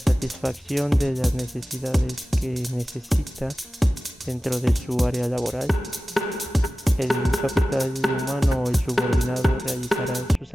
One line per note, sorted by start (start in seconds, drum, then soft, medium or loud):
0.07 kick loud
0.07 closed hi-hat medium
0.07 shaker soft
0.22 closed hi-hat medium
0.30 closed hi-hat medium
0.30 shaker medium
0.45 closed hi-hat medium
0.45 shaker soft
0.54 shaker soft
0.69 closed hi-hat soft
0.69 shaker soft
0.77 closed hi-hat medium
0.77 shaker medium
0.92 kick medium
0.92 shaker soft
1.00 closed hi-hat medium
1.00 shaker medium
1.15 shaker soft
1.24 kick medium
1.24 closed hi-hat loud
1.24 shaker medium
1.39 closed hi-hat medium
1.39 shaker soft
1.48 shaker soft
1.63 closed hi-hat soft
1.71 closed hi-hat medium
1.71 shaker medium
1.85 closed hi-hat soft
1.85 shaker soft
1.94 kick loud
1.94 closed hi-hat medium
1.94 shaker soft
2.09 closed hi-hat medium
2.18 closed hi-hat medium
2.18 shaker medium
2.33 kick medium
2.33 closed hi-hat medium
2.33 shaker soft
2.41 shaker soft
2.56 closed hi-hat soft
2.56 shaker soft
2.65 closed hi-hat medium
2.65 shaker medium
2.80 shaker soft
2.88 closed hi-hat medium
2.88 shaker soft
3.04 shaker soft
3.11 kick medium
3.11 closed hi-hat loud
3.11 shaker medium
3.27 closed hi-hat medium
3.27 shaker soft
3.35 shaker soft
3.50 closed hi-hat medium
3.58 closed hi-hat medium
3.58 shaker medium
3.73 closed hi-hat soft
3.73 shaker soft
3.82 kick loud
3.82 closed hi-hat medium
3.82 shaker soft
3.96 closed hi-hat medium
3.96 shaker soft
4.05 closed hi-hat loud
4.05 shaker medium
4.21 closed hi-hat medium
4.21 shaker soft
4.29 shaker soft
4.44 closed hi-hat soft
4.44 shaker soft
4.52 closed hi-hat medium
4.52 shaker medium
4.67 kick medium
4.67 shaker soft
4.75 closed hi-hat medium
4.75 shaker soft
4.91 shaker soft
4.99 kick medium
4.99 closed hi-hat loud
4.99 shaker medium
5.14 closed hi-hat medium
5.14 shaker soft
5.23 shaker soft
5.38 closed hi-hat soft
5.46 closed hi-hat medium
5.46 shaker medium
5.61 closed hi-hat soft
5.61 shaker soft
5.69 kick loud
5.69 cross-stick medium
5.69 shaker medium
5.85 closed hi-hat medium
5.93 closed hi-hat loud
5.93 shaker loud
6.08 closed hi-hat medium
6.08 shaker soft
6.16 cross-stick loud
6.16 shaker medium
6.32 closed hi-hat soft
6.32 shaker soft
6.40 closed hi-hat loud
6.40 shaker medium
6.55 kick loud
6.55 closed hi-hat medium
6.55 shaker soft
6.64 shaker medium
6.78 closed hi-hat soft
6.78 shaker soft
6.87 kick loud
6.87 closed hi-hat loud
6.87 shaker loud
7.02 closed hi-hat medium
7.02 shaker soft
7.10 cross-stick loud
7.10 shaker soft
7.25 kick medium
7.25 cross-stick soft
7.25 closed hi-hat medium
7.33 cross-stick medium
7.33 closed hi-hat medium
7.33 shaker loud
7.48 closed hi-hat medium
7.48 shaker soft
7.57 kick loud
7.57 cross-stick medium
7.57 shaker soft
7.72 closed hi-hat medium
7.80 closed hi-hat loud
7.80 shaker medium
7.95 closed hi-hat medium
7.95 shaker soft
8.04 cross-stick loud
8.04 shaker medium
8.19 closed hi-hat soft
8.19 shaker soft
8.27 closed hi-hat medium
8.27 shaker medium
8.42 kick loud
8.42 closed hi-hat medium
8.42 shaker soft
8.51 shaker medium
8.65 closed hi-hat soft
8.65 shaker soft
8.74 kick medium
8.74 closed hi-hat loud
8.74 shaker loud
8.89 closed hi-hat medium
8.89 shaker soft
8.98 cross-stick loud
8.98 shaker medium
9.13 kick loud
9.13 cross-stick soft
9.13 closed hi-hat medium
9.21 closed hi-hat medium
9.21 shaker medium
9.36 closed hi-hat medium
9.36 shaker soft
9.44 kick loud
9.44 cross-stick medium
9.44 shaker medium
9.60 closed hi-hat medium
9.68 closed hi-hat loud
9.68 shaker loud
9.83 closed hi-hat medium
9.83 shaker soft
9.91 cross-stick loud
9.91 shaker medium
10.07 closed hi-hat soft
10.07 shaker soft
10.15 closed hi-hat medium
10.15 shaker medium
10.30 kick loud
10.30 closed hi-hat medium
10.30 shaker soft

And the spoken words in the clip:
satisfacción de las necesidades que necesita dentro de su área laboral, el capital humano o el subordinado realizará sus